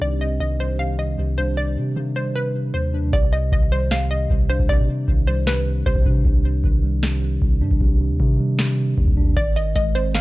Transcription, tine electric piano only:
0.00 0.02 C3 medium
0.00 0.20 C3 medium
0.00 0.41 D#3 medium
0.00 0.60 G3 medium
0.00 1.38 D4 medium
0.21 0.79 C3 medium
0.41 1.38 D#3 medium
0.60 1.57 G3 medium
0.80 0.98 C3 medium
0.99 1.17 C3 medium
1.19 1.57 C3 medium
1.38 2.35 D4 medium
1.58 1.76 C3 medium
1.77 2.34 C3 medium
1.97 2.94 D#3 medium
2.16 3.13 G3 medium
2.35 2.54 C3 medium
2.55 2.73 C3 medium
2.74 3.12 C3 medium
2.94 3.13 D4 medium
3.13 3.32 C3 medium
3.33 3.90 C3 medium
3.52 4.50 D#3 medium
3.72 4.69 G3 medium
3.91 4.10 C3 medium
4.11 4.29 C3 medium
4.30 4.68 C3 medium
4.50 5.47 D4 medium
4.69 4.88 C3 medium
4.89 5.46 C3 medium
5.08 6.05 D#3 medium
5.28 6.25 G3 medium
5.47 5.65 C3 medium
5.67 5.85 C3 medium
5.86 6.24 C3 medium
6.05 7.03 D4 medium
6.25 6.43 C3 medium
6.44 7.02 C3 medium
6.64 7.61 D#3 medium
6.83 7.81 G3 medium
7.03 7.21 C3 medium
7.22 7.41 C3 medium
7.42 7.80 C3 medium
7.61 8.59 D4 medium
7.81 7.99 C3 medium
8.00 8.58 C3 medium
8.20 9.17 D#3 medium
8.39 9.37 G3 medium
8.59 8.77 C3 medium
8.78 8.97 C3 medium
8.98 9.37 C3 medium
9.17 9.37 D4 medium
9.37 9.55 D#3 medium
9.56 10.13 D#3 medium
9.76 10.21 G#3 medium
9.95 10.21 C4 medium
10.15 10.21 D#3 medium

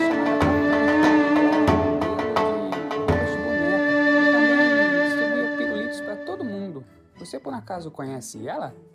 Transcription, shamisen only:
0.11 0.23 D3 medium
0.11 0.24 A3 medium
0.26 0.38 D3 medium
0.26 0.39 A3 medium
0.40 0.66 D3 medium
0.40 0.66 A3 medium
0.73 0.85 D3 medium
0.73 0.85 A3 medium
0.88 1.01 D3 loud
0.88 1.01 A3 loud
1.04 1.30 D3 loud
1.04 1.30 A3 loud
1.36 1.49 D3 medium
1.36 1.49 A3 medium
1.52 1.66 D3 medium
1.52 1.66 A3 medium
1.68 1.95 D3 loud
1.68 1.96 A3 loud
2.01 2.16 D3 medium
2.01 2.16 A3 medium
2.19 2.33 D3 medium
2.19 2.33 A3 medium
2.36 2.65 D3 loud
2.36 2.65 A3 loud
2.72 2.87 D3 medium
2.72 2.87 A3 medium
2.91 3.06 D3 medium
2.91 3.06 A3 medium
3.08 6.49 D3 medium
3.12 6.53 A3 medium

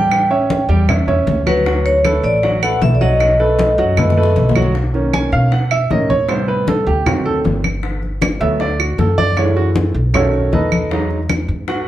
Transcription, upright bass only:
0.00 0.63 A1 medium
0.69 1.23 E2 loud
1.27 2.18 D2 loud
2.23 2.77 A1 medium
2.81 3.72 B1 loud
3.78 4.32 F#2 loud
4.36 5.26 B1 medium
5.32 5.86 B2 loud
5.90 6.81 A2 medium
6.86 7.40 D2 medium
7.44 8.35 G1 medium
8.41 8.95 D2 loud
8.98 9.89 F#2 medium
9.94 10.48 B1 medium
10.52 11.43 E2 medium
11.48 11.88 G#2 medium

